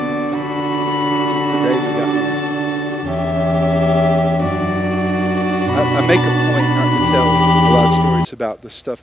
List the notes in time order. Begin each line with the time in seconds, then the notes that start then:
Already playing: D3 B3 F#4 D5
0.33 D4 F#4 B5
1.73 A5
3.08 E2 C#4 G4 E5
4.41 F#2 D4 F#4 D5
5.71 B2 B5
6.15 A5
6.59 B5
7.02 E2 G4